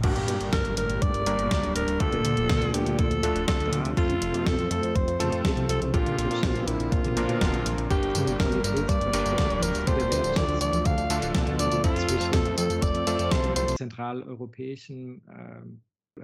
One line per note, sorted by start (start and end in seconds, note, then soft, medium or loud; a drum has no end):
0.04 0.13 G1 loud
0.04 1.24 G2 medium
0.04 1.98 G3 medium
0.04 1.24 A#3 medium
0.04 1.99 A#3 medium
0.04 1.24 D4 medium
0.04 3.93 D4 medium
0.04 1.24 G4 medium
0.04 0.50 G4 medium
0.04 1.24 A#4 medium
0.04 kick loud
0.04 closed hi-hat medium
0.04 crash medium
0.16 0.26 G1 medium
0.16 closed hi-hat soft
0.28 0.38 G2 medium
0.28 closed hi-hat medium
0.40 0.50 G1 medium
0.40 closed hi-hat soft
0.53 0.63 G1 loud
0.53 0.76 A#4 loud
0.53 kick loud
0.53 snare loud
0.53 closed hi-hat medium
0.65 0.75 G1 medium
0.65 closed hi-hat soft
0.77 0.87 G1 medium
0.77 1.03 A#4 loud
0.77 closed hi-hat medium
0.89 0.99 G1 medium
0.89 closed hi-hat soft
1.02 1.12 G2 medium
1.02 1.75 D5 loud
1.02 kick loud
1.02 closed hi-hat medium
1.14 1.24 G1 medium
1.14 closed hi-hat soft
1.26 1.36 G1 medium
1.26 1.97 G2 medium
1.26 1.97 A#3 medium
1.26 1.98 D4 medium
1.26 1.97 G4 medium
1.26 1.97 A#4 loud
1.26 closed hi-hat medium
1.38 1.48 G1 medium
1.38 closed hi-hat soft
1.51 1.61 D2 loud
1.51 kick loud
1.51 snare loud
1.51 closed hi-hat medium
1.63 1.73 D1 medium
1.63 closed hi-hat soft
1.75 1.85 D1 medium
1.75 2.02 A#4 loud
1.75 closed hi-hat loud
1.88 1.98 D1 medium
1.88 closed hi-hat soft
2.00 2.10 D2 loud
2.00 3.21 D3 medium
2.00 3.95 F3 medium
2.00 3.20 A3 medium
2.00 5.90 A3 medium
2.00 3.20 D4 medium
2.00 3.20 F4 medium
2.00 3.20 G4 medium
2.00 2.76 A4 loud
2.00 kick loud
2.00 closed hi-hat medium
2.12 2.22 D1 medium
2.12 closed hi-hat soft
2.25 2.35 D2 medium
2.25 closed hi-hat medium
2.37 2.47 D1 medium
2.37 closed hi-hat soft
2.49 2.59 D2 loud
2.49 kick loud
2.49 snare loud
2.49 closed hi-hat medium
2.61 2.71 D2 medium
2.61 closed hi-hat soft
2.74 2.84 D2 medium
2.74 3.00 G4 medium
2.74 closed hi-hat medium
2.86 2.96 D2 medium
2.86 closed hi-hat soft
2.99 3.09 D2 loud
2.99 3.47 A4 medium
2.99 kick loud
2.99 closed hi-hat medium
3.11 3.21 D2 medium
3.11 closed hi-hat soft
3.23 3.33 D2 medium
3.23 3.45 D3 medium
3.23 3.45 A3 medium
3.23 3.45 D4 medium
3.23 3.45 F4 medium
3.23 3.45 A4 loud
3.23 closed hi-hat medium
3.35 3.45 D1 medium
3.35 closed hi-hat soft
3.48 3.58 C2 loud
3.48 3.94 D3 medium
3.48 3.94 A3 medium
3.48 3.94 D4 medium
3.48 3.94 F4 medium
3.48 3.94 A4 medium
3.48 3.82 A4 medium
3.48 kick loud
3.48 snare loud
3.48 closed hi-hat medium
3.60 3.70 D2 medium
3.60 closed hi-hat soft
3.72 3.82 D2 medium
3.72 closed hi-hat medium
3.85 3.95 D2 medium
3.85 closed hi-hat soft
3.97 4.07 F2 loud
3.97 5.92 F3 medium
3.97 5.17 A3 medium
3.97 5.17 C4 medium
3.97 5.92 C4 medium
3.97 5.17 F4 medium
3.97 4.48 F4 medium
3.97 5.17 A4 medium
3.97 kick loud
3.97 closed hi-hat medium
4.09 4.19 F2 medium
4.09 closed hi-hat soft
4.22 4.32 F1 medium
4.22 closed hi-hat medium
4.34 4.44 F2 medium
4.34 closed hi-hat soft
4.46 4.56 F2 loud
4.46 4.71 A4 medium
4.46 kick loud
4.46 snare loud
4.46 closed hi-hat medium
4.58 4.68 F2 medium
4.58 closed hi-hat soft
4.71 4.81 F2 medium
4.71 4.97 A4 medium
4.71 closed hi-hat medium
4.83 4.93 F2 medium
4.83 closed hi-hat soft
4.95 5.05 F1 medium
4.95 5.42 C5 medium
4.95 kick loud
4.95 closed hi-hat medium
5.08 5.17 F2 medium
5.08 closed hi-hat soft
5.20 5.30 F2 medium
5.20 5.91 A3 medium
5.20 5.91 C4 medium
5.20 5.91 F4 medium
5.20 5.91 A4 loud
5.20 closed hi-hat medium
5.32 5.42 F2 medium
5.32 closed hi-hat soft
5.45 5.54 C2 loud
5.45 kick loud
5.45 snare loud
5.45 closed hi-hat medium
5.57 5.67 C2 medium
5.57 closed hi-hat soft
5.69 5.79 C2 medium
5.69 5.81 A4 medium
5.69 closed hi-hat medium
5.81 5.91 C2 medium
5.81 closed hi-hat soft
5.94 6.04 A#1 loud
5.94 7.14 A#2 medium
5.94 7.89 D3 medium
5.94 7.89 A#3 medium
5.94 7.89 C4 medium
5.94 7.14 C4 medium
5.94 7.14 D4 medium
5.94 7.14 F4 medium
5.94 6.69 F4 medium
5.94 7.14 G4 medium
5.94 kick loud
5.94 closed hi-hat medium
6.06 6.16 A#2 medium
6.06 closed hi-hat soft
6.18 6.28 A#1 medium
6.18 closed hi-hat medium
6.31 6.41 A#2 medium
6.31 closed hi-hat soft
6.43 6.53 A#1 loud
6.43 kick loud
6.43 snare loud
6.43 closed hi-hat medium
6.55 6.65 A#1 medium
6.55 closed hi-hat soft
6.67 6.77 A#1 medium
6.67 6.94 E4 medium
6.67 closed hi-hat medium
6.80 6.90 A#1 medium
6.80 closed hi-hat soft
6.92 7.02 A#1 loud
6.92 7.41 F4 medium
6.92 kick loud
6.92 closed hi-hat medium
7.04 7.14 A#1 medium
7.04 closed hi-hat soft
7.16 7.26 A#1 medium
7.16 7.38 A#2 medium
7.16 7.38 C4 medium
7.16 7.38 D4 medium
7.16 7.38 F4 medium
7.16 7.39 A#4 loud
7.16 closed hi-hat medium
7.29 7.39 A#2 medium
7.29 closed hi-hat soft
7.41 7.51 F1 loud
7.41 7.88 A#2 medium
7.41 7.88 C4 medium
7.41 7.88 D4 medium
7.41 7.88 F4 medium
7.41 7.76 F4 medium
7.41 7.88 A#4 medium
7.41 kick loud
7.41 snare loud
7.41 closed hi-hat medium
7.53 7.63 A#1 medium
7.53 closed hi-hat soft
7.65 7.76 A#1 medium
7.65 closed hi-hat medium
7.78 7.88 A#1 medium
7.78 closed hi-hat soft
7.91 8.00 G1 loud
7.91 9.11 G2 medium
7.91 9.85 G3 medium
7.91 9.11 A#3 medium
7.91 9.86 A#3 medium
7.91 9.11 D4 medium
7.91 11.80 D4 medium
7.91 9.11 G4 medium
7.91 8.36 G4 loud
7.91 9.11 A#4 medium
7.91 kick loud
7.91 closed hi-hat medium
7.91 tambourine soft
8.03 8.12 G1 medium
8.03 closed hi-hat soft
8.15 8.25 G2 medium
8.15 closed hi-hat medium
8.15 tambourine medium
8.27 8.37 G1 medium
8.27 closed hi-hat soft
8.27 tambourine soft
8.39 8.50 G1 loud
8.39 8.62 A#4 medium
8.39 kick loud
8.39 snare loud
8.39 closed hi-hat medium
8.39 tambourine soft
8.52 8.62 G1 medium
8.52 closed hi-hat soft
8.64 8.74 G1 medium
8.64 8.90 A#4 medium
8.64 closed hi-hat medium
8.64 tambourine medium
8.76 8.86 G1 medium
8.76 closed hi-hat soft
8.76 tambourine soft
8.89 8.99 G2 loud
8.89 9.64 D5 loud
8.89 kick loud
8.89 closed hi-hat medium
8.89 tambourine soft
9.01 9.11 G1 medium
9.01 closed hi-hat soft
9.13 9.23 G1 medium
9.13 9.84 G2 loud
9.13 9.84 A#3 medium
9.13 9.84 D4 medium
9.13 9.84 G4 medium
9.13 9.84 A#4 loud
9.13 closed hi-hat medium
9.13 tambourine medium
9.25 9.35 G1 medium
9.25 closed hi-hat soft
9.25 tambourine soft
9.38 9.48 D2 loud
9.38 kick loud
9.38 snare loud
9.38 closed hi-hat medium
9.38 tambourine soft
9.50 9.60 D1 medium
9.50 closed hi-hat soft
9.62 9.72 D1 loud
9.62 9.89 A#4 medium
9.62 closed hi-hat medium
9.62 tambourine medium
9.75 9.85 D1 medium
9.75 closed hi-hat soft
9.75 tambourine soft
9.87 9.97 D2 loud
9.87 11.07 D3 medium
9.87 13.77 F3 medium
9.87 11.82 A3 medium
9.87 11.07 A3 medium
9.87 11.07 D4 medium
9.87 11.07 F4 medium
9.87 11.07 G4 medium
9.87 10.38 C5 loud
9.87 kick loud
9.87 closed hi-hat medium
9.87 tambourine soft
9.99 10.09 D1 medium
9.99 closed hi-hat soft
9.99 tambourine soft
10.12 10.22 D2 medium
10.12 closed hi-hat medium
10.12 tambourine medium
10.24 10.34 D1 medium
10.24 closed hi-hat soft
10.24 tambourine soft
10.36 10.46 D2 loud
10.36 10.61 D5 loud
10.36 kick loud
10.36 snare loud
10.36 closed hi-hat medium
10.36 tambourine soft
10.48 10.58 D2 medium
10.48 closed hi-hat soft
10.61 10.71 D2 medium
10.61 10.87 D5 loud
10.61 closed hi-hat medium
10.61 tambourine medium
10.73 10.83 D2 medium
10.73 closed hi-hat soft
10.73 tambourine soft
10.85 10.95 D2 loud
10.85 11.32 F5 loud
10.85 kick loud
10.85 closed hi-hat medium
10.85 tambourine soft
10.98 11.08 D2 medium
10.98 closed hi-hat soft
10.98 tambourine soft
11.10 11.20 D2 medium
11.10 11.32 D3 medium
11.10 11.32 A3 medium
11.10 11.32 D4 medium
11.10 11.32 F4 medium
11.10 11.32 A4 loud
11.10 closed hi-hat medium
11.10 tambourine medium
11.22 11.32 D1 medium
11.22 closed hi-hat soft
11.22 tambourine soft
11.35 11.45 C2 loud
11.35 11.81 D3 medium
11.35 11.81 A3 medium
11.35 11.81 D4 medium
11.35 11.81 F4 medium
11.35 11.81 A4 medium
11.35 kick loud
11.35 snare loud
11.35 closed hi-hat medium
11.35 tambourine soft
11.47 11.57 D2 medium
11.47 closed hi-hat soft
11.59 11.69 D2 loud
11.59 11.83 D5 loud
11.59 closed hi-hat medium
11.59 tambourine medium
11.72 11.81 D2 medium
11.72 closed hi-hat soft
11.72 tambourine soft
11.84 11.94 F2 loud
11.84 13.77 A3 medium
11.84 13.04 A3 medium
11.84 13.77 C4 medium
11.84 13.04 C4 medium
11.84 13.04 F4 medium
11.84 12.35 F4 loud
11.84 13.04 A4 medium
11.84 kick loud
11.84 closed hi-hat medium
11.84 tambourine soft
11.96 12.06 F2 medium
11.96 closed hi-hat soft
12.08 12.18 F1 medium
12.08 closed hi-hat medium
12.08 tambourine medium
12.21 12.31 F2 medium
12.21 closed hi-hat soft
12.21 tambourine soft
12.33 12.43 F2 loud
12.33 12.57 A4 loud
12.33 kick loud
12.33 snare loud
12.33 closed hi-hat medium
12.33 tambourine soft
12.46 12.55 F2 medium
12.46 closed hi-hat soft
12.58 12.68 F2 medium
12.58 12.84 A4 medium
12.58 closed hi-hat loud
12.58 tambourine medium
12.70 12.80 F2 medium
12.70 closed hi-hat soft
12.70 tambourine soft
12.82 12.92 F1 loud
12.82 13.33 D5 loud
12.82 kick loud
12.82 closed hi-hat medium
12.82 tambourine soft
12.95 13.04 F2 medium
12.95 closed hi-hat soft
13.07 13.17 F2 medium
13.07 13.77 A3 medium
13.07 13.77 C4 medium
13.07 13.77 F4 medium
13.07 13.77 A4 loud
13.07 closed hi-hat medium
13.07 tambourine medium
13.19 13.29 F2 medium
13.19 closed hi-hat soft
13.19 tambourine soft
13.31 13.41 C2 loud
13.31 13.56 C5 loud
13.31 kick loud
13.31 snare loud
13.31 closed hi-hat medium
13.31 tambourine soft
13.44 13.54 C2 medium
13.44 closed hi-hat soft
13.56 13.66 C2 loud
13.56 13.77 C5 loud
13.56 closed hi-hat medium
13.56 tambourine medium
13.68 13.77 C2 medium
13.68 closed hi-hat soft
13.68 tambourine soft